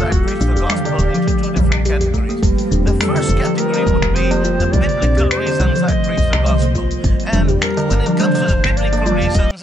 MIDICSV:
0, 0, Header, 1, 8, 480
1, 0, Start_track
1, 0, Key_signature, -2, "minor"
1, 0, Tempo, 576923
1, 98, Time_signature, 4, 2, 24, 8
1, 7912, End_track
2, 0, Start_track
2, 0, Title_t, "Native American-style wooden flute"
2, 0, Program_c, 0, 77
2, 0, Note_on_c, 0, 69, 96
2, 90, Note_on_c, 0, 66, 96
2, 103, Note_off_c, 0, 69, 0
2, 232, Note_off_c, 0, 66, 0
2, 232, Note_on_c, 0, 67, 96
2, 1534, Note_off_c, 0, 67, 0
2, 2502, Note_on_c, 0, 69, 89
2, 2947, Note_off_c, 0, 69, 0
2, 2974, Note_on_c, 0, 70, 100
2, 3449, Note_on_c, 0, 72, 94
2, 3461, Note_off_c, 0, 70, 0
2, 3928, Note_on_c, 0, 74, 113
2, 3941, Note_off_c, 0, 72, 0
2, 4405, Note_off_c, 0, 74, 0
2, 4410, Note_on_c, 0, 72, 103
2, 4893, Note_on_c, 0, 75, 110
2, 4905, Note_off_c, 0, 72, 0
2, 5616, Note_off_c, 0, 75, 0
2, 6337, Note_on_c, 0, 70, 90
2, 6820, Note_on_c, 0, 72, 100
2, 6833, Note_off_c, 0, 70, 0
2, 7298, Note_on_c, 0, 74, 98
2, 7310, Note_off_c, 0, 72, 0
2, 7779, Note_on_c, 0, 75, 114
2, 7792, Note_off_c, 0, 74, 0
2, 7912, Note_off_c, 0, 75, 0
2, 7912, End_track
3, 0, Start_track
3, 0, Title_t, "Analog synth pad"
3, 0, Program_c, 1, 89
3, 0, Note_on_c, 1, 55, 84
3, 0, Note_on_c, 1, 62, 94
3, 0, Note_on_c, 1, 69, 96
3, 0, Note_on_c, 1, 77, 72
3, 102, Note_off_c, 1, 55, 0
3, 102, Note_off_c, 1, 62, 0
3, 338, Note_on_c, 1, 74, 73
3, 802, Note_on_c, 1, 67, 82
3, 873, Note_off_c, 1, 69, 0
3, 2019, Note_on_c, 1, 53, 91
3, 2021, Note_off_c, 1, 74, 0
3, 2089, Note_on_c, 1, 60, 88
3, 2675, Note_off_c, 1, 77, 0
3, 2894, Note_on_c, 1, 87, 65
3, 3939, Note_off_c, 1, 53, 0
3, 3941, Note_off_c, 1, 87, 0
3, 3944, Note_on_c, 1, 48, 82
3, 4711, Note_off_c, 1, 67, 0
3, 4811, Note_on_c, 1, 72, 76
3, 5861, Note_off_c, 1, 48, 0
3, 5865, Note_on_c, 1, 55, 75
3, 6223, Note_on_c, 1, 62, 85
3, 6448, Note_on_c, 1, 81, 84
3, 6630, Note_off_c, 1, 60, 0
3, 6631, Note_off_c, 1, 72, 0
3, 6733, Note_on_c, 1, 77, 69
3, 7781, Note_off_c, 1, 62, 0
3, 7782, Note_off_c, 1, 55, 0
3, 7912, Note_off_c, 1, 77, 0
3, 7912, Note_off_c, 1, 81, 0
3, 7912, End_track
4, 0, Start_track
4, 0, Title_t, "Singing bowl"
4, 0, Program_c, 2, 14
4, 0, Note_on_c, 2, 55, 74
4, 0, Note_on_c, 2, 67, 73
4, 2008, Note_off_c, 2, 67, 0
4, 2010, Note_off_c, 2, 55, 0
4, 2018, Note_on_c, 2, 67, 72
4, 2020, Note_on_c, 2, 55, 71
4, 7912, Note_off_c, 2, 55, 0
4, 7912, Note_off_c, 2, 67, 0
4, 7912, End_track
5, 0, Start_track
5, 0, Title_t, "Kalimba"
5, 0, Program_c, 3, 108
5, 101, Note_on_c, 3, 55, 75
5, 222, Note_off_c, 3, 55, 0
5, 341, Note_on_c, 3, 62, 78
5, 456, Note_off_c, 3, 62, 0
5, 466, Note_on_c, 3, 67, 75
5, 530, Note_off_c, 3, 67, 0
5, 710, Note_on_c, 3, 50, 99
5, 772, Note_off_c, 3, 50, 0
5, 952, Note_on_c, 3, 53, 74
5, 1013, Note_off_c, 3, 53, 0
5, 1061, Note_on_c, 3, 57, 77
5, 1183, Note_off_c, 3, 57, 0
5, 1303, Note_on_c, 3, 55, 95
5, 1417, Note_off_c, 3, 55, 0
5, 1542, Note_on_c, 3, 67, 81
5, 1659, Note_off_c, 3, 67, 0
5, 1669, Note_on_c, 3, 67, 75
5, 1768, Note_off_c, 3, 67, 0
5, 1778, Note_on_c, 3, 57, 101
5, 1901, Note_off_c, 3, 57, 0
5, 1906, Note_on_c, 3, 58, 90
5, 2006, Note_off_c, 3, 58, 0
5, 2017, Note_on_c, 3, 55, 78
5, 2140, Note_off_c, 3, 55, 0
5, 2257, Note_on_c, 3, 62, 74
5, 2374, Note_off_c, 3, 62, 0
5, 2386, Note_on_c, 3, 67, 75
5, 2450, Note_off_c, 3, 67, 0
5, 2627, Note_on_c, 3, 50, 101
5, 2691, Note_off_c, 3, 50, 0
5, 2871, Note_on_c, 3, 53, 82
5, 2932, Note_off_c, 3, 53, 0
5, 2981, Note_on_c, 3, 57, 79
5, 3102, Note_off_c, 3, 57, 0
5, 3585, Note_on_c, 3, 58, 76
5, 3691, Note_off_c, 3, 58, 0
5, 3696, Note_on_c, 3, 65, 79
5, 3820, Note_off_c, 3, 65, 0
5, 3935, Note_on_c, 3, 55, 78
5, 4060, Note_off_c, 3, 55, 0
5, 4177, Note_on_c, 3, 62, 74
5, 4294, Note_off_c, 3, 62, 0
5, 4304, Note_on_c, 3, 67, 78
5, 4369, Note_off_c, 3, 67, 0
5, 4545, Note_on_c, 3, 50, 99
5, 4609, Note_off_c, 3, 50, 0
5, 4786, Note_on_c, 3, 53, 81
5, 4850, Note_off_c, 3, 53, 0
5, 4896, Note_on_c, 3, 57, 82
5, 5020, Note_off_c, 3, 57, 0
5, 5508, Note_on_c, 3, 58, 74
5, 5613, Note_off_c, 3, 58, 0
5, 5617, Note_on_c, 3, 65, 77
5, 5740, Note_off_c, 3, 65, 0
5, 5856, Note_on_c, 3, 55, 78
5, 5980, Note_off_c, 3, 55, 0
5, 6097, Note_on_c, 3, 62, 75
5, 6214, Note_off_c, 3, 62, 0
5, 6227, Note_on_c, 3, 67, 78
5, 6291, Note_off_c, 3, 67, 0
5, 6468, Note_on_c, 3, 50, 108
5, 6531, Note_off_c, 3, 50, 0
5, 6709, Note_on_c, 3, 53, 76
5, 6771, Note_off_c, 3, 53, 0
5, 6817, Note_on_c, 3, 57, 77
5, 6941, Note_off_c, 3, 57, 0
5, 7427, Note_on_c, 3, 58, 81
5, 7532, Note_off_c, 3, 58, 0
5, 7536, Note_on_c, 3, 65, 78
5, 7660, Note_off_c, 3, 65, 0
5, 7778, Note_on_c, 3, 55, 76
5, 7901, Note_off_c, 3, 55, 0
5, 7912, End_track
6, 0, Start_track
6, 0, Title_t, "FM bass"
6, 0, Program_c, 4, 39
6, 100, Note_on_c, 4, 27, 98
6, 186, Note_off_c, 4, 27, 0
6, 341, Note_on_c, 4, 34, 96
6, 470, Note_on_c, 4, 27, 86
6, 482, Note_off_c, 4, 34, 0
6, 543, Note_off_c, 4, 27, 0
6, 821, Note_on_c, 4, 27, 95
6, 906, Note_off_c, 4, 27, 0
6, 1301, Note_on_c, 4, 34, 97
6, 1840, Note_off_c, 4, 34, 0
6, 2020, Note_on_c, 4, 29, 94
6, 2105, Note_off_c, 4, 29, 0
6, 2260, Note_on_c, 4, 27, 100
6, 2388, Note_on_c, 4, 29, 86
6, 2400, Note_off_c, 4, 27, 0
6, 2462, Note_off_c, 4, 29, 0
6, 2738, Note_on_c, 4, 29, 92
6, 2824, Note_off_c, 4, 29, 0
6, 3217, Note_on_c, 4, 27, 93
6, 3304, Note_off_c, 4, 27, 0
6, 3347, Note_on_c, 4, 29, 82
6, 3879, Note_off_c, 4, 29, 0
6, 3939, Note_on_c, 4, 36, 97
6, 4025, Note_off_c, 4, 36, 0
6, 4182, Note_on_c, 4, 34, 92
6, 4308, Note_on_c, 4, 36, 95
6, 4321, Note_off_c, 4, 34, 0
6, 4382, Note_off_c, 4, 36, 0
6, 4659, Note_on_c, 4, 36, 93
6, 4745, Note_off_c, 4, 36, 0
6, 5139, Note_on_c, 4, 34, 84
6, 5225, Note_off_c, 4, 34, 0
6, 5267, Note_on_c, 4, 36, 83
6, 5799, Note_off_c, 4, 36, 0
6, 5859, Note_on_c, 4, 31, 104
6, 5945, Note_off_c, 4, 31, 0
6, 6098, Note_on_c, 4, 29, 99
6, 6225, Note_on_c, 4, 31, 87
6, 6238, Note_off_c, 4, 29, 0
6, 6300, Note_off_c, 4, 31, 0
6, 6581, Note_on_c, 4, 31, 92
6, 6666, Note_off_c, 4, 31, 0
6, 7061, Note_on_c, 4, 29, 88
6, 7146, Note_off_c, 4, 29, 0
6, 7189, Note_on_c, 4, 31, 85
6, 7720, Note_off_c, 4, 31, 0
6, 7780, Note_on_c, 4, 27, 106
6, 7866, Note_off_c, 4, 27, 0
6, 7912, End_track
7, 0, Start_track
7, 0, Title_t, "Tabla"
7, 94, Note_on_c, 9, 63, 36
7, 177, Note_off_c, 9, 63, 0
7, 338, Note_on_c, 9, 63, 42
7, 421, Note_off_c, 9, 63, 0
7, 471, Note_on_c, 9, 64, 82
7, 554, Note_off_c, 9, 64, 0
7, 705, Note_on_c, 9, 60, 75
7, 788, Note_off_c, 9, 60, 0
7, 946, Note_on_c, 9, 63, 41
7, 1030, Note_off_c, 9, 63, 0
7, 1183, Note_on_c, 9, 63, 55
7, 1266, Note_off_c, 9, 63, 0
7, 1297, Note_on_c, 9, 64, 87
7, 1380, Note_off_c, 9, 64, 0
7, 1431, Note_on_c, 9, 63, 36
7, 1432, Note_on_c, 9, 60, 61
7, 1514, Note_off_c, 9, 63, 0
7, 1515, Note_off_c, 9, 60, 0
7, 1662, Note_on_c, 9, 64, 81
7, 1745, Note_off_c, 9, 64, 0
7, 2018, Note_on_c, 9, 63, 38
7, 2101, Note_off_c, 9, 63, 0
7, 2387, Note_on_c, 9, 64, 102
7, 2470, Note_off_c, 9, 64, 0
7, 2620, Note_on_c, 9, 60, 75
7, 2703, Note_off_c, 9, 60, 0
7, 2864, Note_on_c, 9, 60, 61
7, 2947, Note_off_c, 9, 60, 0
7, 3105, Note_on_c, 9, 60, 75
7, 3188, Note_off_c, 9, 60, 0
7, 3586, Note_on_c, 9, 60, 77
7, 3669, Note_off_c, 9, 60, 0
7, 3821, Note_on_c, 9, 64, 87
7, 3904, Note_off_c, 9, 64, 0
7, 4301, Note_on_c, 9, 64, 89
7, 4384, Note_off_c, 9, 64, 0
7, 4542, Note_on_c, 9, 60, 72
7, 4625, Note_off_c, 9, 60, 0
7, 4788, Note_on_c, 9, 63, 36
7, 4871, Note_off_c, 9, 63, 0
7, 5026, Note_on_c, 9, 63, 53
7, 5109, Note_off_c, 9, 63, 0
7, 5138, Note_on_c, 9, 64, 91
7, 5221, Note_off_c, 9, 64, 0
7, 5265, Note_on_c, 9, 60, 59
7, 5348, Note_off_c, 9, 60, 0
7, 5861, Note_on_c, 9, 63, 34
7, 5944, Note_off_c, 9, 63, 0
7, 6226, Note_on_c, 9, 64, 88
7, 6309, Note_off_c, 9, 64, 0
7, 6467, Note_on_c, 9, 60, 73
7, 6550, Note_off_c, 9, 60, 0
7, 6708, Note_on_c, 9, 60, 63
7, 6791, Note_off_c, 9, 60, 0
7, 6945, Note_on_c, 9, 60, 74
7, 7028, Note_off_c, 9, 60, 0
7, 7427, Note_on_c, 9, 60, 85
7, 7511, Note_off_c, 9, 60, 0
7, 7668, Note_on_c, 9, 64, 95
7, 7751, Note_off_c, 9, 64, 0
7, 7912, End_track
8, 0, Start_track
8, 0, Title_t, "Drums"
8, 100, Note_on_c, 9, 36, 116
8, 101, Note_on_c, 9, 46, 77
8, 103, Note_on_c, 9, 82, 43
8, 184, Note_off_c, 9, 36, 0
8, 184, Note_off_c, 9, 46, 0
8, 186, Note_off_c, 9, 82, 0
8, 230, Note_on_c, 9, 46, 48
8, 232, Note_on_c, 9, 82, 31
8, 313, Note_off_c, 9, 46, 0
8, 315, Note_off_c, 9, 82, 0
8, 343, Note_on_c, 9, 82, 73
8, 426, Note_off_c, 9, 82, 0
8, 471, Note_on_c, 9, 46, 30
8, 473, Note_on_c, 9, 82, 31
8, 554, Note_off_c, 9, 46, 0
8, 556, Note_off_c, 9, 82, 0
8, 580, Note_on_c, 9, 26, 78
8, 580, Note_on_c, 9, 45, 79
8, 580, Note_on_c, 9, 46, 70
8, 582, Note_on_c, 9, 82, 42
8, 663, Note_off_c, 9, 26, 0
8, 663, Note_off_c, 9, 45, 0
8, 663, Note_off_c, 9, 46, 0
8, 665, Note_off_c, 9, 82, 0
8, 710, Note_on_c, 9, 46, 48
8, 793, Note_off_c, 9, 46, 0
8, 824, Note_on_c, 9, 82, 76
8, 907, Note_off_c, 9, 82, 0
8, 952, Note_on_c, 9, 46, 33
8, 954, Note_on_c, 9, 82, 33
8, 1035, Note_off_c, 9, 46, 0
8, 1037, Note_off_c, 9, 82, 0
8, 1060, Note_on_c, 9, 36, 105
8, 1063, Note_on_c, 9, 46, 69
8, 1065, Note_on_c, 9, 82, 42
8, 1143, Note_off_c, 9, 36, 0
8, 1146, Note_off_c, 9, 46, 0
8, 1148, Note_off_c, 9, 82, 0
8, 1191, Note_on_c, 9, 46, 46
8, 1193, Note_on_c, 9, 82, 29
8, 1274, Note_off_c, 9, 46, 0
8, 1276, Note_off_c, 9, 82, 0
8, 1300, Note_on_c, 9, 36, 99
8, 1301, Note_on_c, 9, 45, 80
8, 1303, Note_on_c, 9, 82, 78
8, 1383, Note_off_c, 9, 36, 0
8, 1384, Note_off_c, 9, 45, 0
8, 1386, Note_off_c, 9, 82, 0
8, 1430, Note_on_c, 9, 26, 80
8, 1430, Note_on_c, 9, 46, 34
8, 1432, Note_on_c, 9, 82, 30
8, 1513, Note_off_c, 9, 26, 0
8, 1513, Note_off_c, 9, 46, 0
8, 1515, Note_off_c, 9, 82, 0
8, 1542, Note_on_c, 9, 46, 71
8, 1544, Note_on_c, 9, 82, 41
8, 1625, Note_off_c, 9, 46, 0
8, 1627, Note_off_c, 9, 82, 0
8, 1671, Note_on_c, 9, 46, 51
8, 1755, Note_off_c, 9, 46, 0
8, 1780, Note_on_c, 9, 36, 55
8, 1783, Note_on_c, 9, 82, 69
8, 1863, Note_off_c, 9, 36, 0
8, 1867, Note_off_c, 9, 82, 0
8, 1913, Note_on_c, 9, 46, 31
8, 1915, Note_on_c, 9, 82, 33
8, 1996, Note_off_c, 9, 46, 0
8, 1998, Note_off_c, 9, 82, 0
8, 2019, Note_on_c, 9, 36, 119
8, 2023, Note_on_c, 9, 46, 76
8, 2026, Note_on_c, 9, 82, 48
8, 2102, Note_off_c, 9, 36, 0
8, 2107, Note_off_c, 9, 46, 0
8, 2109, Note_off_c, 9, 82, 0
8, 2150, Note_on_c, 9, 46, 49
8, 2233, Note_off_c, 9, 46, 0
8, 2263, Note_on_c, 9, 82, 78
8, 2346, Note_off_c, 9, 82, 0
8, 2390, Note_on_c, 9, 46, 32
8, 2392, Note_on_c, 9, 82, 33
8, 2473, Note_off_c, 9, 46, 0
8, 2475, Note_off_c, 9, 82, 0
8, 2501, Note_on_c, 9, 26, 82
8, 2501, Note_on_c, 9, 45, 80
8, 2501, Note_on_c, 9, 46, 75
8, 2503, Note_on_c, 9, 82, 42
8, 2585, Note_off_c, 9, 26, 0
8, 2585, Note_off_c, 9, 45, 0
8, 2585, Note_off_c, 9, 46, 0
8, 2587, Note_off_c, 9, 82, 0
8, 2629, Note_on_c, 9, 46, 49
8, 2713, Note_off_c, 9, 46, 0
8, 2741, Note_on_c, 9, 82, 82
8, 2824, Note_off_c, 9, 82, 0
8, 2869, Note_on_c, 9, 46, 34
8, 2871, Note_on_c, 9, 82, 32
8, 2952, Note_off_c, 9, 46, 0
8, 2954, Note_off_c, 9, 82, 0
8, 2978, Note_on_c, 9, 46, 68
8, 2980, Note_on_c, 9, 82, 45
8, 3062, Note_off_c, 9, 46, 0
8, 3064, Note_off_c, 9, 82, 0
8, 3109, Note_on_c, 9, 46, 46
8, 3192, Note_off_c, 9, 46, 0
8, 3217, Note_on_c, 9, 45, 81
8, 3218, Note_on_c, 9, 36, 107
8, 3219, Note_on_c, 9, 82, 83
8, 3301, Note_off_c, 9, 45, 0
8, 3302, Note_off_c, 9, 36, 0
8, 3303, Note_off_c, 9, 82, 0
8, 3347, Note_on_c, 9, 36, 62
8, 3348, Note_on_c, 9, 26, 80
8, 3350, Note_on_c, 9, 82, 34
8, 3431, Note_off_c, 9, 26, 0
8, 3431, Note_off_c, 9, 36, 0
8, 3433, Note_off_c, 9, 82, 0
8, 3459, Note_on_c, 9, 46, 70
8, 3462, Note_on_c, 9, 82, 41
8, 3543, Note_off_c, 9, 46, 0
8, 3545, Note_off_c, 9, 82, 0
8, 3587, Note_on_c, 9, 46, 47
8, 3670, Note_off_c, 9, 46, 0
8, 3700, Note_on_c, 9, 82, 77
8, 3783, Note_off_c, 9, 82, 0
8, 3828, Note_on_c, 9, 46, 33
8, 3830, Note_on_c, 9, 82, 33
8, 3911, Note_off_c, 9, 46, 0
8, 3913, Note_off_c, 9, 82, 0
8, 3939, Note_on_c, 9, 36, 127
8, 3939, Note_on_c, 9, 45, 76
8, 3939, Note_on_c, 9, 46, 72
8, 3941, Note_on_c, 9, 82, 45
8, 4022, Note_off_c, 9, 36, 0
8, 4022, Note_off_c, 9, 45, 0
8, 4022, Note_off_c, 9, 46, 0
8, 4024, Note_off_c, 9, 82, 0
8, 4068, Note_on_c, 9, 46, 46
8, 4151, Note_off_c, 9, 46, 0
8, 4180, Note_on_c, 9, 82, 80
8, 4263, Note_off_c, 9, 82, 0
8, 4308, Note_on_c, 9, 46, 31
8, 4310, Note_on_c, 9, 82, 33
8, 4391, Note_off_c, 9, 46, 0
8, 4393, Note_off_c, 9, 82, 0
8, 4418, Note_on_c, 9, 26, 80
8, 4418, Note_on_c, 9, 46, 71
8, 4420, Note_on_c, 9, 82, 48
8, 4501, Note_off_c, 9, 26, 0
8, 4501, Note_off_c, 9, 46, 0
8, 4503, Note_off_c, 9, 82, 0
8, 4548, Note_on_c, 9, 46, 49
8, 4631, Note_off_c, 9, 46, 0
8, 4657, Note_on_c, 9, 45, 73
8, 4659, Note_on_c, 9, 82, 82
8, 4741, Note_off_c, 9, 45, 0
8, 4743, Note_off_c, 9, 82, 0
8, 4788, Note_on_c, 9, 46, 31
8, 4790, Note_on_c, 9, 82, 35
8, 4872, Note_off_c, 9, 46, 0
8, 4874, Note_off_c, 9, 82, 0
8, 4896, Note_on_c, 9, 46, 68
8, 4898, Note_on_c, 9, 36, 112
8, 4898, Note_on_c, 9, 82, 49
8, 4979, Note_off_c, 9, 46, 0
8, 4982, Note_off_c, 9, 36, 0
8, 4982, Note_off_c, 9, 82, 0
8, 5025, Note_on_c, 9, 46, 45
8, 5108, Note_off_c, 9, 46, 0
8, 5138, Note_on_c, 9, 36, 108
8, 5140, Note_on_c, 9, 82, 88
8, 5222, Note_off_c, 9, 36, 0
8, 5223, Note_off_c, 9, 82, 0
8, 5267, Note_on_c, 9, 26, 81
8, 5269, Note_on_c, 9, 82, 34
8, 5350, Note_off_c, 9, 26, 0
8, 5353, Note_off_c, 9, 82, 0
8, 5377, Note_on_c, 9, 45, 72
8, 5377, Note_on_c, 9, 46, 66
8, 5379, Note_on_c, 9, 82, 47
8, 5460, Note_off_c, 9, 45, 0
8, 5460, Note_off_c, 9, 46, 0
8, 5462, Note_off_c, 9, 82, 0
8, 5506, Note_on_c, 9, 46, 47
8, 5589, Note_off_c, 9, 46, 0
8, 5619, Note_on_c, 9, 36, 60
8, 5619, Note_on_c, 9, 82, 75
8, 5702, Note_off_c, 9, 36, 0
8, 5702, Note_off_c, 9, 82, 0
8, 5747, Note_on_c, 9, 46, 30
8, 5749, Note_on_c, 9, 82, 35
8, 5830, Note_off_c, 9, 46, 0
8, 5832, Note_off_c, 9, 82, 0
8, 5858, Note_on_c, 9, 46, 71
8, 5859, Note_on_c, 9, 36, 127
8, 5860, Note_on_c, 9, 82, 47
8, 5941, Note_off_c, 9, 46, 0
8, 5942, Note_off_c, 9, 36, 0
8, 5943, Note_off_c, 9, 82, 0
8, 5988, Note_on_c, 9, 46, 43
8, 6071, Note_off_c, 9, 46, 0
8, 6097, Note_on_c, 9, 45, 77
8, 6100, Note_on_c, 9, 82, 82
8, 6181, Note_off_c, 9, 45, 0
8, 6183, Note_off_c, 9, 82, 0
8, 6228, Note_on_c, 9, 46, 29
8, 6230, Note_on_c, 9, 82, 32
8, 6311, Note_off_c, 9, 46, 0
8, 6313, Note_off_c, 9, 82, 0
8, 6338, Note_on_c, 9, 26, 78
8, 6338, Note_on_c, 9, 46, 68
8, 6340, Note_on_c, 9, 82, 50
8, 6421, Note_off_c, 9, 26, 0
8, 6421, Note_off_c, 9, 46, 0
8, 6424, Note_off_c, 9, 82, 0
8, 6467, Note_on_c, 9, 46, 43
8, 6550, Note_off_c, 9, 46, 0
8, 6579, Note_on_c, 9, 82, 87
8, 6662, Note_off_c, 9, 82, 0
8, 6706, Note_on_c, 9, 46, 31
8, 6708, Note_on_c, 9, 82, 35
8, 6789, Note_off_c, 9, 46, 0
8, 6791, Note_off_c, 9, 82, 0
8, 6820, Note_on_c, 9, 45, 72
8, 6820, Note_on_c, 9, 46, 62
8, 6822, Note_on_c, 9, 82, 49
8, 6903, Note_off_c, 9, 45, 0
8, 6903, Note_off_c, 9, 46, 0
8, 6905, Note_off_c, 9, 82, 0
8, 6948, Note_on_c, 9, 46, 43
8, 7031, Note_off_c, 9, 46, 0
8, 7060, Note_on_c, 9, 36, 109
8, 7060, Note_on_c, 9, 82, 89
8, 7143, Note_off_c, 9, 36, 0
8, 7144, Note_off_c, 9, 82, 0
8, 7188, Note_on_c, 9, 26, 83
8, 7190, Note_on_c, 9, 36, 69
8, 7190, Note_on_c, 9, 82, 36
8, 7271, Note_off_c, 9, 26, 0
8, 7273, Note_off_c, 9, 36, 0
8, 7273, Note_off_c, 9, 82, 0
8, 7297, Note_on_c, 9, 46, 61
8, 7300, Note_on_c, 9, 82, 47
8, 7381, Note_off_c, 9, 46, 0
8, 7383, Note_off_c, 9, 82, 0
8, 7427, Note_on_c, 9, 46, 46
8, 7510, Note_off_c, 9, 46, 0
8, 7538, Note_on_c, 9, 45, 71
8, 7540, Note_on_c, 9, 82, 82
8, 7621, Note_off_c, 9, 45, 0
8, 7623, Note_off_c, 9, 82, 0
8, 7667, Note_on_c, 9, 46, 29
8, 7670, Note_on_c, 9, 82, 36
8, 7751, Note_off_c, 9, 46, 0
8, 7753, Note_off_c, 9, 82, 0
8, 7776, Note_on_c, 9, 46, 69
8, 7778, Note_on_c, 9, 82, 47
8, 7781, Note_on_c, 9, 36, 126
8, 7859, Note_off_c, 9, 46, 0
8, 7861, Note_off_c, 9, 82, 0
8, 7864, Note_off_c, 9, 36, 0
8, 7912, End_track
0, 0, End_of_file